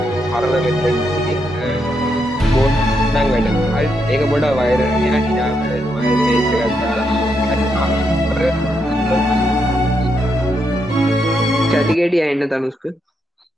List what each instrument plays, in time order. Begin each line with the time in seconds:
Already playing: double bass section G#1, cello section F#3, viola section F#3, violin section G#4 B4 F#5
0.09 double bass section F#1, cello section D#3, viola section F#4, violin section D#5
0.84 violin section A#4
1.62 double bass section E1, cello section D3 B3, viola section B3 G#4, violin section B4 D5 B5
2.40 double bass section A1, cello section A3, viola section C#4 E4, violin section E5 A5, concert bass drum, crash
2.61 viola section A3 C#4
2.76 viola section C#4 E4, violin section C#5
2.97 viola section A3 C#4
3.13 viola section C#4 E4, violin section A4
3.33 viola section A3 C#4
3.46 cello section F#3, violin section B4 F#5
3.51 viola section C#4 E4
3.68 viola section A3 C#4
3.82 cello section E3, viola section C#4 E4, violin section C#5 E5
4.04 viola section A3 C#4
4.21 viola section C#4 E4
4.41 viola section A3 C#4
4.55 double bass section D2, viola section F#3 F#4, cello section A3, violin section D5 A5
4.78 viola section A3 A4
4.91 viola section F#4, violin section E5
4.95 viola section F#3
5.11 viola section A3 A4
5.27 viola section F#3 F#4, violin section F#5
5.47 viola section A3 A4
5.62 viola section F#3 F#4, violin section C#5
5.83 viola section A3 A4
5.99 viola section F#3 F#4, cello section B3, violin section D5 B5
6.18 viola section A3 A4
6.33 viola section F#3 F#4, violin section E5
6.51 viola section A3 A4
6.69 double bass section C#2, cello section A3, viola section C#4 E4, violin section A5
6.85 viola section A3 C#4
7.03 viola section C#4 E4
7.20 viola section A3 C#4
7.37 viola section C#4 E4
7.54 viola section A3 C#4
7.70 cello section F#3, viola section C#4 E4, violin section F#5
7.89 viola section A3 C#4
8.07 cello section E3, viola section C#4 E4, violin section E5
8.26 viola section A3 C#4
8.44 viola section C#4 E4
8.64 viola section A3 C#4
8.82 double bass section B1, viola section D3 D4, cello section A3, violin section F#5 A5
9.00 viola section F#3 C#4
9.18 viola section D3 D4
9.36 viola section F#3 C#4
9.53 viola section D3 D4
9.69 viola section F#3 C#4
9.85 viola section D3 D4
10.03 viola section F#3 C#4
10.18 viola section D3 D4, violin section E5
10.38 viola section F#3 C#4
10.54 viola section D3 D4, violin section D5
10.72 viola section F#3 C#4
10.88 double bass section A1, cello section C#4, viola section C#4 E4, violin section C#5 C#6
11.07 viola section A3 C#4
11.23 viola section C#4 E4, violin section B4
11.40 viola section A3 C#4
11.55 viola section C#4 E4, violin section A4
11.72 viola section A3 C#4
11.88 cello section A3, viola section C#4 E4, violin section C#5 A5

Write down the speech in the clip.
පරල මෙතඩින් බෝඩ් දං වැටන ඒක බොඩ වෛර ගියා හිනාව ස්මයිල් පේසකත් දාලා. කැඩිගඩි අන්න තනුස්ක